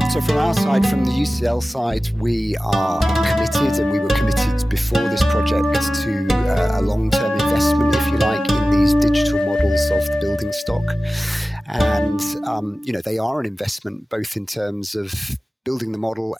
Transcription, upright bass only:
0, 0, Header, 1, 2, 480
1, 0, Start_track
1, 0, Tempo, 548446
1, 715, Time_signature, 4, 2, 24, 8
1, 11283, End_track
2, 0, Start_track
2, 0, Title_t, "Upright bass"
2, 0, Program_c, 0, 32
2, 0, Note_on_c, 0, 33, 86
2, 480, Note_off_c, 0, 33, 0
2, 711, Note_on_c, 0, 38, 80
2, 1439, Note_off_c, 0, 38, 0
2, 1669, Note_on_c, 0, 33, 85
2, 2398, Note_off_c, 0, 33, 0
2, 2628, Note_on_c, 0, 38, 80
2, 3357, Note_off_c, 0, 38, 0
2, 3590, Note_on_c, 0, 33, 80
2, 4318, Note_off_c, 0, 33, 0
2, 4548, Note_on_c, 0, 38, 94
2, 5277, Note_off_c, 0, 38, 0
2, 5502, Note_on_c, 0, 33, 90
2, 6234, Note_off_c, 0, 33, 0
2, 6464, Note_on_c, 0, 38, 90
2, 7195, Note_off_c, 0, 38, 0
2, 7429, Note_on_c, 0, 33, 82
2, 8158, Note_off_c, 0, 33, 0
2, 8391, Note_on_c, 0, 38, 80
2, 9120, Note_off_c, 0, 38, 0
2, 9349, Note_on_c, 0, 33, 82
2, 10080, Note_off_c, 0, 33, 0
2, 10311, Note_on_c, 0, 38, 80
2, 10537, Note_off_c, 0, 38, 0
2, 11283, End_track
0, 0, End_of_file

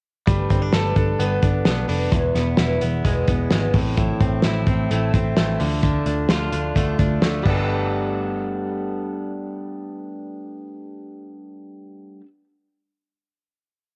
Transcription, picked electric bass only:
0, 0, Header, 1, 2, 480
1, 0, Start_track
1, 0, Tempo, 463320
1, 277, Time_signature, 4, 2, 24, 8
1, 14461, End_track
2, 0, Start_track
2, 0, Title_t, "Picked electric bass"
2, 0, Program_c, 0, 34
2, 276, Note_on_c, 0, 31, 88
2, 473, Note_off_c, 0, 31, 0
2, 515, Note_on_c, 0, 31, 76
2, 712, Note_off_c, 0, 31, 0
2, 751, Note_on_c, 0, 31, 91
2, 950, Note_off_c, 0, 31, 0
2, 994, Note_on_c, 0, 31, 85
2, 1192, Note_off_c, 0, 31, 0
2, 1234, Note_on_c, 0, 31, 98
2, 1431, Note_off_c, 0, 31, 0
2, 1480, Note_on_c, 0, 31, 94
2, 1675, Note_off_c, 0, 31, 0
2, 1715, Note_on_c, 0, 35, 78
2, 1912, Note_off_c, 0, 35, 0
2, 1958, Note_on_c, 0, 29, 80
2, 2154, Note_off_c, 0, 29, 0
2, 2199, Note_on_c, 0, 28, 86
2, 2395, Note_off_c, 0, 28, 0
2, 2440, Note_on_c, 0, 28, 82
2, 2635, Note_off_c, 0, 28, 0
2, 2684, Note_on_c, 0, 28, 88
2, 2878, Note_off_c, 0, 28, 0
2, 2926, Note_on_c, 0, 28, 82
2, 3119, Note_off_c, 0, 28, 0
2, 3157, Note_on_c, 0, 28, 106
2, 3354, Note_off_c, 0, 28, 0
2, 3399, Note_on_c, 0, 28, 93
2, 3596, Note_off_c, 0, 28, 0
2, 3642, Note_on_c, 0, 32, 84
2, 3837, Note_off_c, 0, 32, 0
2, 3877, Note_on_c, 0, 33, 88
2, 4272, Note_off_c, 0, 33, 0
2, 4359, Note_on_c, 0, 33, 86
2, 4556, Note_off_c, 0, 33, 0
2, 4603, Note_on_c, 0, 33, 86
2, 4799, Note_off_c, 0, 33, 0
2, 4838, Note_on_c, 0, 33, 85
2, 5035, Note_off_c, 0, 33, 0
2, 5086, Note_on_c, 0, 33, 94
2, 5281, Note_off_c, 0, 33, 0
2, 5322, Note_on_c, 0, 33, 92
2, 5518, Note_off_c, 0, 33, 0
2, 5570, Note_on_c, 0, 33, 75
2, 5764, Note_off_c, 0, 33, 0
2, 5807, Note_on_c, 0, 38, 93
2, 6199, Note_off_c, 0, 38, 0
2, 6278, Note_on_c, 0, 38, 92
2, 6477, Note_off_c, 0, 38, 0
2, 6517, Note_on_c, 0, 38, 96
2, 6716, Note_off_c, 0, 38, 0
2, 6758, Note_on_c, 0, 38, 83
2, 6957, Note_off_c, 0, 38, 0
2, 7001, Note_on_c, 0, 38, 92
2, 7199, Note_off_c, 0, 38, 0
2, 7243, Note_on_c, 0, 38, 89
2, 7440, Note_off_c, 0, 38, 0
2, 7473, Note_on_c, 0, 38, 84
2, 7674, Note_off_c, 0, 38, 0
2, 7722, Note_on_c, 0, 31, 92
2, 12625, Note_off_c, 0, 31, 0
2, 14461, End_track
0, 0, End_of_file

